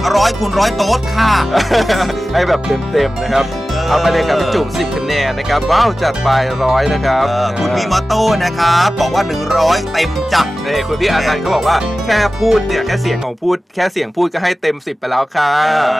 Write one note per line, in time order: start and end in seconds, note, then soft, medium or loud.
0.00 0.14 C3 medium
0.00 0.35 G3 medium
0.00 0.51 C4 medium
0.00 0.17 C4 medium
0.00 0.17 E4 medium
0.00 1.22 G4 medium
0.00 0.16 B4 loud
0.16 0.72 G1 medium
0.16 0.84 G2 loud
0.16 0.70 E4 medium
0.16 0.34 C5 loud
0.34 1.40 G3 medium
0.34 0.51 B4 loud
0.51 0.86 E3 medium
0.51 0.86 G3 medium
0.51 0.87 C4 medium
0.51 0.86 C4 medium
0.51 0.86 E4 loud
0.51 0.69 A4 medium
0.69 1.05 E4 medium
0.69 0.87 G#4 medium
0.87 1.42 C2 loud
0.87 1.55 C3 medium
0.87 1.92 C4 medium
0.87 1.03 G4 medium
1.03 1.57 E4 medium
1.03 1.21 A4 loud
1.21 1.57 E3 medium
1.21 1.57 G3 medium
1.21 1.57 C4 loud
1.21 1.57 E4 loud
1.21 1.39 G4 medium
1.21 2.62 G4 medium
1.39 1.75 G3 medium
1.39 1.58 F4 medium
1.57 2.12 G1 medium
1.57 2.25 G2 medium
1.57 2.11 E4 medium
1.57 1.75 E4 medium
1.75 2.82 G3 medium
1.75 1.94 F4 medium
1.93 2.10 E3 medium
1.93 2.11 G3 loud
1.93 2.29 C4 medium
1.93 2.11 C4 loud
1.93 2.10 E4 loud
1.93 2.11 G4 medium
2.11 2.29 C4 soft
2.11 2.46 E4 medium
2.11 2.28 E4 medium
2.11 2.28 G#4 medium
2.28 2.83 C2 loud
2.28 2.96 C3 medium
2.28 3.34 C4 medium
2.47 2.98 E4 medium
2.64 2.97 E3 medium
2.64 2.98 G3 medium
2.64 2.73 C4 medium
2.64 2.98 C4 loud
2.64 2.73 E4 medium
2.64 2.98 E4 medium
2.64 4.04 G4 medium
2.64 2.73 C5 medium
2.64 2.73 G5 loud
2.82 3.17 G3 medium
2.99 3.53 G1 medium
2.99 3.66 G2 loud
2.99 3.48 E4 medium
3.16 4.57 G3 medium
3.16 3.35 F5 loud
3.34 3.52 E3 medium
3.34 3.52 G3 medium
3.34 3.68 C4 medium
3.34 3.44 C4 loud
3.34 3.52 C4 medium
3.34 3.44 E4 medium
3.34 3.51 E4 loud
3.34 3.44 C5 loud
3.34 3.51 E5 medium
3.34 3.44 G5 loud
3.52 3.70 C4 soft
3.52 3.86 E4 medium
3.52 3.69 E4 medium
3.52 3.68 D5 medium
3.69 4.23 C2 loud
3.69 4.36 C3 medium
3.69 4.19 C4 medium
3.69 3.86 E5 loud
3.87 4.36 E4 medium
3.87 4.04 D5 medium
4.03 4.37 E3 medium
4.03 4.38 G3 medium
4.03 4.14 C4 medium
4.03 4.38 C4 medium
4.03 4.38 E4 loud
4.03 4.14 E4 medium
4.03 5.44 G4 medium
4.03 4.22 C5 medium
4.03 4.14 C5 medium
4.03 4.14 G5 medium
4.21 4.71 C4 medium
4.21 4.39 B4 medium
4.39 4.94 G1 loud
4.39 5.07 G2 medium
4.39 4.73 E4 medium
4.39 4.57 C5 loud
4.57 4.92 G3 medium
4.57 4.74 E4 medium
4.73 4.91 E3 medium
4.73 4.91 G3 loud
4.73 4.92 C4 loud
4.73 4.84 C4 medium
4.73 5.10 E4 medium
4.73 4.91 E4 loud
4.73 4.84 E4 loud
4.73 4.92 G4 medium
4.73 4.84 C5 loud
4.73 4.85 G5 loud
4.92 5.97 G3 medium
4.92 5.10 C4 soft
4.92 5.09 E4 medium
4.92 5.09 C5 loud
5.10 5.37 G1 medium
5.10 5.77 G2 medium
5.10 5.59 B3 medium
5.10 5.59 D5 loud
5.28 5.77 D4 medium
5.44 5.75 G1 medium
5.44 5.62 G3 medium
5.44 5.54 B3 medium
5.44 5.63 B3 medium
5.44 5.63 D4 loud
5.44 6.68 G4 medium
5.44 5.54 G4 medium
5.44 5.62 G4 loud
5.44 5.55 D5 medium
5.44 5.55 G5 medium
5.62 6.12 B3 medium
5.62 5.81 D4 soft
5.62 5.80 G4 medium
5.62 5.79 C5 loud
5.79 6.10 A1 medium
5.79 6.14 A2 loud
5.79 6.14 D4 medium
5.79 5.97 B4 medium
5.97 6.33 G3 medium
5.97 6.14 C5 medium
6.14 6.45 B1 medium
6.14 6.49 B2 medium
6.14 6.24 B3 medium
6.14 6.51 D4 medium
6.14 6.24 G4 loud
6.14 6.32 D5 medium
6.14 6.25 D5 loud
6.14 6.25 G5 loud
6.32 6.50 G3 medium
6.32 6.50 D#5 medium
6.50 7.04 C2 loud
6.50 7.18 C3 medium
6.50 7.00 G3 medium
6.50 7.00 E5 medium
6.68 7.18 G4 medium
6.85 7.03 E3 medium
6.85 7.03 G3 medium
6.85 6.95 C4 medium
6.85 7.04 C4 loud
6.85 6.95 E4 loud
6.85 7.20 E4 medium
6.85 7.03 E4 medium
6.85 6.95 C5 medium
6.85 6.95 G5 loud
7.03 7.53 G3 medium
7.03 7.22 C4 soft
7.03 7.21 E4 medium
7.21 7.75 G2 medium
7.21 7.88 G2 loud
7.21 7.71 E4 medium
7.39 7.88 C4 medium
7.56 7.90 E3 medium
7.56 7.92 G3 medium
7.56 7.90 G3 loud
7.56 7.66 C4 medium
7.56 7.90 C4 loud
7.56 7.66 E4 loud
7.56 7.90 E4 loud
7.56 7.66 C5 medium
7.56 7.66 G5 loud
7.74 7.90 E4 medium
7.91 8.18 C2 loud
7.91 8.59 C3 medium
7.91 8.26 E4 medium
8.10 8.45 G3 medium
8.27 8.57 C2 medium
8.27 8.61 E3 medium
8.27 8.61 G3 medium
8.27 8.36 C4 medium
8.27 8.61 C4 medium
8.27 8.62 E4 medium
8.27 8.37 E4 medium
8.27 8.62 E4 loud
8.27 8.37 C5 medium
8.27 8.37 G5 medium
8.46 8.79 G3 medium
8.62 8.92 B1 medium
8.62 9.30 G2 medium
8.62 9.12 E4 medium
8.81 9.30 G3 medium
8.81 8.97 G4 medium
8.97 9.28 A1 medium
8.97 9.15 E3 medium
8.97 9.15 G3 medium
8.97 9.07 C4 medium
8.97 9.33 C4 medium
8.97 9.15 C4 medium
8.97 9.07 E4 medium
8.97 9.13 E4 loud
8.97 9.14 C5 medium
8.97 9.07 C5 loud
8.97 9.07 G5 medium
9.14 9.32 C4 soft
9.14 9.32 E4 medium
9.14 9.33 E4 medium
9.14 9.32 E5 loud
9.33 9.87 G1 loud
9.33 10.00 G2 medium
9.33 9.83 D4 medium
9.33 9.50 D5 medium
9.50 10.00 G4 medium
9.50 9.69 C5 loud
9.67 9.85 G3 medium
9.67 10.18 G3 medium
9.67 9.85 B3 medium
9.67 9.77 B3 medium
9.67 9.85 D4 medium
9.67 9.77 G4 medium
9.67 9.84 G4 loud
9.67 9.86 B4 medium
9.67 9.78 D5 loud
9.67 9.78 G5 medium
9.85 10.36 D4 medium
9.85 10.04 D4 soft
9.85 10.03 G4 medium
9.85 10.03 A4 medium
10.03 10.58 D2 medium
10.03 10.71 D3 medium
10.03 10.54 G4 medium
10.03 10.15 B4 medium
10.15 10.28 C5 loud
10.22 10.71 B3 medium
10.28 10.40 B4 medium
10.38 10.72 G3 medium
10.38 10.48 B3 medium
10.38 10.73 B3 medium
10.38 10.74 D4 medium
10.38 10.73 D4 medium
10.38 10.48 G4 medium
10.38 10.73 G4 loud
10.38 10.57 A4 medium
10.38 10.48 D5 medium
10.38 10.49 G5 loud
10.57 10.74 G4 medium
10.57 10.75 B4 medium
10.74 11.28 F1 medium
10.74 11.42 F2 medium
10.74 11.30 A3 medium
10.74 10.92 C5 medium
10.92 11.41 C4 medium
10.92 11.08 B4 medium
11.09 11.43 F3 medium
11.09 11.43 A3 medium
11.09 11.19 C4 medium
11.09 11.44 C4 loud
11.09 11.44 F4 medium
11.09 11.19 F4 medium
11.09 11.44 F4 medium
11.09 11.27 A4 medium
11.09 11.19 C5 medium
11.09 11.19 A5 loud
11.27 11.77 G4 medium
11.27 11.45 G4 loud
11.45 11.99 C2 medium
11.45 12.12 C3 medium
11.45 11.95 F4 medium
11.45 11.62 A4 medium
11.62 11.98 A3 medium
11.62 11.80 B4 medium
11.80 12.14 F3 medium
11.80 12.14 A3 medium
11.80 11.90 C4 medium
11.80 12.14 C4 medium
11.80 11.90 F4 medium
11.80 12.15 F4 loud
11.80 12.16 G4 medium
11.80 11.98 C5 medium
11.80 11.90 C5 loud
11.80 11.90 A5 loud
11.98 12.34 A3 medium
11.98 12.16 C#5 loud
12.16 12.70 G1 medium
12.16 12.84 G2 medium
12.16 12.52 D4 medium
12.16 12.32 B4 medium
12.33 12.68 G3 medium
12.33 12.50 A4 medium
12.51 12.69 D3 medium
12.51 12.69 G3 medium
12.51 12.60 B3 medium
12.51 12.69 B3 medium
12.51 12.85 D4 medium
12.51 12.60 G4 medium
12.51 12.69 G4 medium
12.51 12.69 G4 loud
12.51 12.61 D5 medium
12.51 12.61 A5 medium
12.69 13.03 G3 medium
12.69 12.87 B3 soft
12.69 12.87 F4 medium
12.69 12.86 G4 medium
12.87 13.17 B1 medium
12.87 13.20 D3 medium
12.87 13.23 D4 medium
12.87 13.04 G4 medium
13.04 13.23 G3 medium
13.04 13.21 F4 medium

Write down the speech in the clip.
ร้อยคูณร้อยโต๊ดค่ะให้แบบเต็มๆนะครับเออเอาไปเลยครับพี่จุ๋มสิบคะแนนนะครับว้าวจัดไปร้อยนะครับเออคุณมีมอโต้นะครับบอกว่า 100 เต็มจ้ะเอ้ยคุณพี่อันอันเขาบอกว่าแค่พูดเนี่ยแค่เสียงของพูด แค่เสียงพูดก็ให้เต็มสิบไปแล้วค่ะเอ